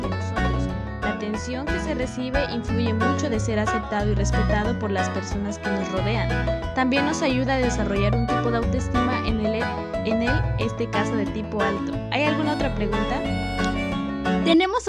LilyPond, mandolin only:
\new Staff \with { instrumentName = "Mandolin" } { \time 4/4 \key a \major \tempo 4 = 182 r4 <a fis' cis'' fis''>8 r4. <a fis' cis'' fis''>8 r8 | r4 <b e' b' gis''>8 r4. <b e' b' gis''>8 r8 | r4 <a fis' cis'' fis''>8 r4. <a fis' cis'' fis''>8 r8 | r4 <b fis' dis'' b''>8 r4. <b fis' dis'' b''>8 r8 |
r4 <b e' b' gis''>8 r4. <b e' b' gis''>8 r8 | r4 <b e' b' gis''>8 r4. <b e' b' gis''>8 r8 | r4 <b fis' d'' fis''>8 r4. <b fis' d'' fis''>8 r8 | r4 <b e' b' gis''>8 r4. <b e' b' gis''>8 r8 |
r4 <a e' cis'' a''>8 r4. <a e' cis'' a''>8 r8 | r4 <a e' cis'' a''>8 r4. <a e' cis'' a''>8 r8 | r4 <a fis' cis'' fis''>8 r4. <a fis' cis'' fis''>8 r8 | }